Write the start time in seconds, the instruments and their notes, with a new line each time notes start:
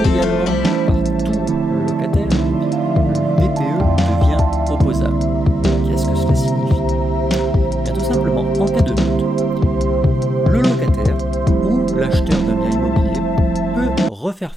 Already playing: ambient pad F3 C5 E5 A5, tine electric piano F3 G3 A3 C4 E4 F4
0.04 808-style bass F1, steel-string acoustic guitar C4 A4, kick
0.22 steel-string acoustic guitar A3 F4, closed hi-hat
0.46 808-style bass C2, steel-string acoustic guitar G3 E4
0.64 tine electric piano E3 G3 A3 C#4 D#4, snare, closed hi-hat
0.72 tine electric piano E4
0.88 808-style bass A1, kick
1.06 closed hi-hat
1.19 closed hi-hat
1.30 808-style bass G1, closed hi-hat
1.47 tine electric piano D3 F3 A3 C4 E4, ambient pad F3 D5 C6, closed hi-hat
1.88 closed hi-hat
2.13 808-style bass C2, kick
2.30 tine electric piano D3 F3 A3 C4 D#4, snare, closed hi-hat
2.38 tine electric piano E4
2.72 tine electric piano F5, closed hi-hat
2.96 808-style bass D3, tine electric piano E5, kick
3.14 tine electric piano D5, closed hi-hat
3.38 808-style bass D3, tine electric piano F5, kick
3.56 tine electric piano A5, closed hi-hat
3.80 808-style bass F2, tine electric piano G5, kick
3.98 tine electric piano F5, snare, closed hi-hat
4.21 808-style bass D2, tine electric piano G5, kick
4.39 tine electric piano A5, kick, closed hi-hat, open hi-hat
4.53 closed hi-hat
4.66 closed hi-hat
4.80 808-style bass C2, tine electric piano D3 G3 A#3 C4 E4, ambient pad G4 C5 A#5, kick, closed hi-hat
5.21 closed hi-hat
5.46 808-style bass C2, kick
5.63 808-style bass C2, tine electric piano D3 G3 A#3 C4 G4, snare, closed hi-hat
6.05 808-style bass E2, closed hi-hat
6.29 808-style bass C3, kick
6.48 closed hi-hat
6.71 808-style bass C2, kick
6.89 closed hi-hat
7.31 snare, closed hi-hat
7.54 808-style bass A#1, kick
7.72 closed hi-hat
7.86 closed hi-hat
8.00 closed hi-hat
8.13 tine electric piano D3 G3 A#3 C4 G4, ambient pad C6, closed hi-hat
8.55 closed hi-hat
8.67 closed hi-hat
8.79 808-style bass C2, kick, closed hi-hat
8.88 closed hi-hat
8.97 tine electric piano D3 G3 A#3 C4 E4, snare, closed hi-hat
9.38 closed hi-hat
9.63 808-style bass C2, kick
9.81 closed hi-hat
10.04 808-style bass C3, kick
10.22 closed hi-hat
10.46 808-style bass C3, kick
10.64 snare, closed hi-hat
10.88 808-style bass C2, kick
11.05 kick, closed hi-hat, open hi-hat
11.19 closed hi-hat
11.33 closed hi-hat
11.47 808-style bass F1, ambient pad F3 E5 A5, tine electric piano F3 G3 A3 C4 E4, kick, closed hi-hat
11.88 closed hi-hat
12.13 808-style bass F1, kick
12.30 808-style bass F1, tine electric piano F3 G3 A3 C4 E4, snare, closed hi-hat
12.72 808-style bass C2, closed hi-hat
12.96 808-style bass F1, kick
13.15 closed hi-hat
13.38 808-style bass F1, kick
13.56 closed hi-hat
13.80 808-style bass C2
13.97 tine electric piano E3 G3 A3 C#4 D#4, snare, closed hi-hat
14.05 tine electric piano E4